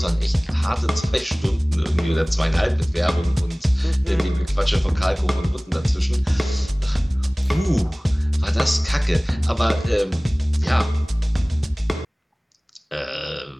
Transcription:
0.07 sub bass A1, cabasa
0.21 open hi-hat, cabasa
0.34 kick, open hi-hat, cabasa
0.49 sub bass D2, mid tom, cabasa
0.63 cabasa
0.76 sub bass D2, open hi-hat, cabasa
0.89 cross-stick, open hi-hat, cabasa
1.04 sub bass D2, kick, open hi-hat, cabasa
1.17 cabasa
1.31 mid tom, open hi-hat, cabasa
1.44 sub bass D2, kick, open hi-hat, cabasa
1.59 cabasa
1.72 cabasa
1.86 sub bass D2, mid tom, open hi-hat, cabasa
1.99 cross-stick, open hi-hat, cabasa
2.14 cabasa
2.27 sub bass A1, cabasa
2.41 open hi-hat, cabasa
2.54 mid tom, open hi-hat, cabasa
2.69 sub bass D2, cabasa
2.82 kick, cabasa
2.96 sub bass D2, open hi-hat, cabasa
3.09 cross-stick, mid tom, open hi-hat, cabasa
3.24 sub bass C2, open hi-hat, cabasa
3.37 kick, cabasa
3.50 open hi-hat, cabasa
3.64 sub bass C2, kick, open hi-hat, cabasa
3.79 cabasa
3.92 cabasa
4.06 sub bass C2, open hi-hat, cabasa
4.20 cross-stick, open hi-hat, cabasa
4.34 cabasa
4.47 sub bass G1, cabasa
4.61 open hi-hat, cabasa
4.74 kick, open hi-hat, cabasa
4.89 sub bass C2, mid tom, cabasa
5.02 cabasa
5.16 sub bass C2, open hi-hat, cabasa
5.29 cross-stick, open hi-hat, cabasa
5.44 sub bass C2, kick, open hi-hat, cabasa
5.58 cabasa
5.72 mid tom, open hi-hat, cabasa
5.85 sub bass C2, kick, open hi-hat, cabasa
6.01 cabasa
6.13 cabasa
6.27 sub bass C2, mid tom, open hi-hat, cabasa
6.40 cross-stick, open hi-hat, cabasa
6.55 cabasa
6.68 sub bass G1, cabasa
6.82 open hi-hat, cabasa
6.95 mid tom, open hi-hat, cabasa
7.10 sub bass C2, cabasa
7.23 cabasa
7.37 sub bass C2, open hi-hat, cabasa
7.50 cross-stick, mid tom, open hi-hat, cabasa
7.65 sub bass C2, open hi-hat, cabasa
7.78 kick, cabasa
7.92 open hi-hat, cabasa
8.05 sub bass D2, kick, open hi-hat, cabasa
8.20 cabasa
8.33 cabasa
8.47 sub bass D2, open hi-hat, cabasa
8.60 cross-stick, open hi-hat, cabasa
8.75 cabasa
8.88 sub bass A1, cabasa
9.02 open hi-hat, cabasa
9.15 kick, open hi-hat, cabasa
9.29 sub bass D2, mid tom, cabasa
9.43 cabasa
9.57 sub bass D2, open hi-hat, cabasa
9.70 cross-stick, open hi-hat, cabasa
9.84 sub bass D2, kick, open hi-hat, cabasa
9.98 cabasa
10.12 mid tom, open hi-hat, cabasa
10.25 sub bass D2, kick, open hi-hat, cabasa
10.40 open hi-hat, cabasa
10.53 cabasa
10.67 sub bass D2, mid tom, open hi-hat, cabasa
10.80 cross-stick, open hi-hat, cabasa
10.95 open hi-hat, cabasa
11.08 sub bass A1, cabasa
11.22 open hi-hat, cabasa
11.35 mid tom, open hi-hat, cabasa
11.50 sub bass D2, open hi-hat, cabasa
11.63 kick, cabasa
11.77 sub bass A1, open hi-hat, cabasa
11.90 cross-stick, mid tom, open hi-hat, cabasa

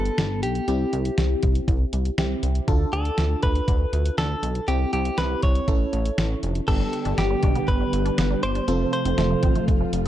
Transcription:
Already playing: analog synth bass G1, fm electric piano B3 D4 G4, clean electric guitar A4
0.05 closed hi-hat
0.18 analog synth bass G1, snare, closed hi-hat
0.43 analog synth bass B1, clean electric guitar G4, closed hi-hat
0.55 closed hi-hat
0.68 analog synth bass C2, fm electric piano C4 E4 G4, closed hi-hat
0.93 analog synth bass C2, closed hi-hat
1.05 closed hi-hat
1.18 analog synth bass C2, snare, closed hi-hat
1.43 analog synth bass C2, kick, closed hi-hat
1.55 closed hi-hat
1.68 analog synth bass C2, kick, closed hi-hat
1.93 analog synth bass C2, closed hi-hat
2.05 closed hi-hat
2.18 analog synth bass C2, fm electric piano C4 E4 G4, snare, closed hi-hat
2.43 analog synth bass C2, closed hi-hat
2.55 closed hi-hat
2.68 analog synth bass D2, fm electric piano D4 F4 A4, kick, closed hi-hat
2.93 analog synth bass D2, clean electric guitar A4, closed hi-hat
3.05 closed hi-hat
3.18 analog synth bass D2, snare, closed hi-hat
3.43 analog synth bass D2, clean electric guitar B4, kick, closed hi-hat
3.55 closed hi-hat
3.68 analog synth bass D2, kick, closed hi-hat
3.93 analog synth bass D2, closed hi-hat
4.06 closed hi-hat
4.18 analog synth bass D2, clean electric guitar A4, snare, closed hi-hat
4.43 analog synth bass B1, closed hi-hat
4.55 closed hi-hat
4.68 analog synth bass C2, fm electric piano C4 E4 G4, clean electric guitar G4, closed hi-hat
4.93 analog synth bass C2, clean electric guitar G4, closed hi-hat
5.05 closed hi-hat
5.18 analog synth bass C2, clean electric guitar B4, snare, closed hi-hat
5.42 analog synth bass C2, clean electric guitar C#5, kick, closed hi-hat
5.55 closed hi-hat
5.68 analog synth bass A1, fm electric piano C#4 E4 A4, kick, closed hi-hat
5.93 analog synth bass A1, closed hi-hat
6.06 closed hi-hat
6.18 analog synth bass A1, snare, closed hi-hat
6.43 analog synth bass F1, closed hi-hat
6.55 closed hi-hat
6.68 analog synth bass G1, string machine D3 G3 B3 G4, synth arpeggio sound G3, fm electric piano B3 D4 G4, clean electric guitar A4, kick, closed hi-hat, crash
6.80 synth arpeggio sound G3
6.93 closed hi-hat
7.05 analog synth bass G1, synth arpeggio sound D4, closed hi-hat
7.18 analog synth bass G1, synth arpeggio sound B3, clean electric guitar G4, snare, closed hi-hat
7.30 synth arpeggio sound G3
7.43 analog synth bass B1, synth arpeggio sound D4, kick, closed hi-hat
7.55 synth arpeggio sound B3, closed hi-hat
7.68 analog synth bass G1, clean electric guitar B4, kick, closed hi-hat
7.80 synth arpeggio sound G3
7.93 analog synth bass G1, closed hi-hat
8.05 synth arpeggio sound D4, closed hi-hat
8.18 analog synth bass G1, synth arpeggio sound B3, snare, closed hi-hat
8.30 synth arpeggio sound G3
8.43 analog synth bass G1, clean electric guitar C5, synth arpeggio sound D6, closed hi-hat
8.55 synth arpeggio sound D4, closed hi-hat
8.68 analog synth bass F1, string machine C3 F3 A3 F4, synth arpeggio sound F3, fm electric piano C4 F4 A4, closed hi-hat
8.81 synth arpeggio sound F3
8.93 clean electric guitar C5, closed hi-hat
9.05 analog synth bass F1, synth arpeggio sound C4, closed hi-hat
9.18 analog synth bass F1, synth arpeggio sound A3, snare, closed hi-hat
9.31 synth arpeggio sound F3
9.43 analog synth bass A1, synth arpeggio sound C4, kick, closed hi-hat
9.55 synth arpeggio sound A3, closed hi-hat
9.68 analog synth bass F1, kick, closed hi-hat
9.81 synth arpeggio sound F3
9.93 analog synth bass F1, closed hi-hat

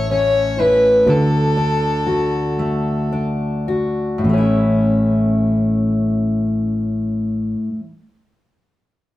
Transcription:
Already playing: fingered electric bass A1, steel-string acoustic guitar A2 A3 C#4 E4, violin C#5
0.11 steel-string acoustic guitar C#4, violin C#5
0.59 steel-string acoustic guitar E4, violin B4
1.06 fingered electric bass D2, steel-string acoustic guitar D3, violin A4
1.57 steel-string acoustic guitar D4
2.07 steel-string acoustic guitar F#4
2.59 steel-string acoustic guitar A3
3.12 steel-string acoustic guitar D4
3.68 steel-string acoustic guitar F#4
4.18 steel-string acoustic guitar A2
4.24 fingered electric bass A1, steel-string acoustic guitar E3
4.29 steel-string acoustic guitar A3
4.33 steel-string acoustic guitar C#4
4.38 steel-string acoustic guitar E4

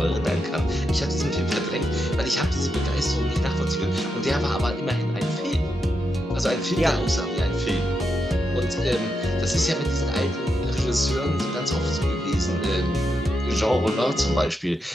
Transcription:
Already playing: fingered electric bass C#2, clean electric guitar F3 A#3 C#4, fm electric piano C#4 F4 F#4 G#4 A#4 F5 F#5
0.11 fm electric piano C#4 F4 G#4 A#4
0.27 fingered electric bass F#2, clean electric guitar C#4, snare, closed hi-hat
0.57 fingered electric bass F#1, clean electric guitar A#3, fm electric piano C#4 F4 F#4 A#4, kick, closed hi-hat
0.74 fingered electric bass C#2
0.88 fingered electric bass D#2, fm electric piano D#3 D#4 F4 F#4 A#4, clean electric guitar F#3, kick, closed hi-hat
1.19 clean electric guitar D#4, lead electric guitar A#4, closed hi-hat
1.35 fingered electric bass F2, fm electric piano D#4 F4 F#4 G#4
1.50 clean electric guitar F4, snare, closed hi-hat
1.81 fingered electric bass D#2, clean electric guitar A#3, fm electric piano D#4 F4 F#4 G#4, lead electric guitar B4, closed hi-hat
2.12 fm electric piano F#3 D#4 F4 A#4, clean electric guitar D#4, lead electric guitar A#4, kick, closed hi-hat
2.43 fingered electric bass F2, clean electric guitar A#3, lead electric guitar F#4, kick, closed hi-hat
2.58 fm electric piano D#4 F4 F#4 G#4
2.74 fingered electric bass C#2, clean electric guitar F4, lead electric guitar F#4, snare, closed hi-hat
3.05 fingered electric bass C#2, fm electric piano D#4 F4 F#4 A#4, clean electric guitar D#4, closed hi-hat
3.36 fingered electric bass D#2, fm electric piano D#3 F#3 D#4 F4 A#4, clean electric guitar F#3, lead electric guitar A#4, kick, closed hi-hat
3.67 clean electric guitar D#4, closed hi-hat
3.82 fingered electric bass F#2, fm electric piano D#4 F4 F#4 A#4
3.98 clean electric guitar F4, snare, closed hi-hat
4.28 fingered electric bass D#2, clean electric guitar A#3, fm electric piano D#4 F4 F#4 A#4, closed hi-hat
4.59 fm electric piano F#3 D#4 F4 A#4, clean electric guitar D#4, kick, closed hi-hat
4.90 fingered electric bass A#2, clean electric guitar A#3, closed hi-hat
5.21 fingered electric bass D#3, clean electric guitar F4, fm electric piano D#5, snare, closed hi-hat
5.37 fm electric piano A#4 C#5
5.53 fingered electric bass D#2, clean electric guitar D#4, fm electric piano F#4, kick, closed hi-hat
5.67 fingered electric bass F1, fm electric piano D#4 F#4
5.82 fingered electric bass F#1, clean electric guitar F3, fm electric piano C#4 F4 A#4, kick, closed hi-hat
6.14 clean electric guitar C#4, closed hi-hat
6.29 fingered electric bass A#1, fm electric piano C#4 F4 A#4
6.45 clean electric guitar F4, snare, closed hi-hat
6.76 fingered electric bass G#1, clean electric guitar A#3, fm electric piano C#4 F4 F#4 A#4, lead electric guitar F#4, closed hi-hat
7.07 fm electric piano C#4 G#4 A#4 F5, clean electric guitar C#4, kick, closed hi-hat
7.38 fingered electric bass A#1, clean electric guitar A#3, lead electric guitar A#4, kick, closed hi-hat
7.53 fm electric piano C#4 F4 A#4
7.69 fingered electric bass F#1, clean electric guitar F4, snare, closed hi-hat
7.99 fingered electric bass F1, fm electric piano C#4 F4 F#4 G#4, clean electric guitar C#4, lead electric guitar D#5, open hi-hat
8.30 fingered electric bass F#1, clean electric guitar F3, fm electric piano C#4 F4 A#4, lead electric guitar C#5, kick, closed hi-hat
8.62 clean electric guitar C#4, closed hi-hat
8.77 fingered electric bass A#1, fm electric piano C#4 F4 A#4, lead electric guitar D#5
8.92 clean electric guitar F4, snare, closed hi-hat
9.23 fingered electric bass F#1, clean electric guitar A#3, fm electric piano C#4 F4 F#4 A#4, lead electric guitar C#5, closed hi-hat
9.54 fm electric piano C#4 F4 A#4, clean electric guitar C#4, lead electric guitar A#4, kick, closed hi-hat
9.85 fingered electric bass C#2, clean electric guitar A#3, closed hi-hat
10.01 fm electric piano C#4 F4 A#4
10.16 fingered electric bass F#2, clean electric guitar F4, snare, closed hi-hat
10.47 fingered electric bass F#1, clean electric guitar B3, fm electric piano C#4 F4 F#4 A#4, kick, open hi-hat
10.63 fingered electric bass B1, clean electric guitar C#4
10.78 fingered electric bass C#2, fm electric piano C#3 C#4 F4 G#4 C#5, clean electric guitar G#3, kick, closed hi-hat
11.09 clean electric guitar C#4, lead electric guitar G#4, closed hi-hat
11.24 fingered electric bass F2, fm electric piano C#4 F4 G#4 C#5
11.40 clean electric guitar F4, snare, closed hi-hat
11.71 fingered electric bass D#2, clean electric guitar G#3, fm electric piano C#4 F4 G#4 B4, lead electric guitar A#4, closed hi-hat
12.01 fm electric piano C#4 F4 G#4 C#5, clean electric guitar C#4, lead electric guitar G#4, kick, closed hi-hat
12.33 fingered electric bass F2, clean electric guitar G#3, lead electric guitar F4, kick, closed hi-hat
12.47 fm electric piano C#4 F4 G#4 C#5
12.63 fingered electric bass C#2, clean electric guitar F4, lead electric guitar F4, snare, closed hi-hat
12.93 fingered electric bass B1, fm electric piano C#4 F4 G#4 C#5, clean electric guitar C#4, open hi-hat
13.25 fingered electric bass C#2, fm electric piano C#3 C#4 F4 G#4 C#5, clean electric guitar G#3, lead electric guitar G#4, kick, closed hi-hat
13.57 clean electric guitar C#4, closed hi-hat
13.71 fingered electric bass F2, fm electric piano C#4 F4 G#4 C#5
13.87 clean electric guitar F4, snare, closed hi-hat
14.18 fingered electric bass C#2, clean electric guitar G#3, fm electric piano C#4 F4 G#4 B4, closed hi-hat

